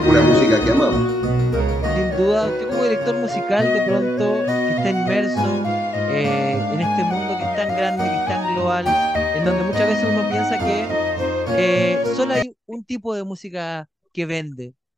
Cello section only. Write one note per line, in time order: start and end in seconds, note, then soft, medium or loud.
0.03 0.32 D#3 medium
0.33 0.41 C#3 medium
0.63 0.71 B2 medium
0.93 1.01 A#2 medium
1.22 1.52 B2 medium
1.53 1.82 C#3 medium
1.83 1.91 D#3 medium
2.13 2.21 D#3 soft
2.42 2.50 D#3 soft
2.71 2.79 C#3 soft
3.00 3.08 C#3 soft
3.30 3.38 C#3 soft
3.59 3.67 B2 medium
3.89 3.97 B2 soft
4.18 4.26 B2 soft
4.48 4.56 B2 soft
4.77 4.85 B2 soft
5.07 5.15 B2 medium
5.36 5.44 G#2 medium
5.65 5.73 G#2 soft
5.95 6.03 G#2 medium
6.24 6.32 G#2 soft
6.53 6.61 G#2 soft
6.82 6.90 G#2 medium
7.11 7.19 F#2 medium
7.40 7.48 F#2 medium
7.69 7.77 F#2 medium
7.99 8.07 F#2 medium
8.27 8.35 F#2 medium
8.57 8.65 F#2 medium
8.86 8.94 D#2 medium
9.16 9.24 D#2 soft
9.44 9.52 D#2 medium
9.73 9.81 G#2 medium
10.03 10.11 G#2 medium
10.31 10.39 G#2 medium
10.61 10.69 F2 medium
10.89 10.97 F2 medium
11.18 11.26 F2 medium
11.48 11.56 A#2 medium
11.76 11.84 A#2 medium
12.06 12.14 A#2 medium
12.35 12.42 B2 medium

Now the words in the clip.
una música que amamos. Sin duda, usted como director musical, de pronto, que está inmerso eh, en este mundo que es tan grande, que es tan global, en donde muchas veces uno piensa que eh, solo hay un tipo de música que vende,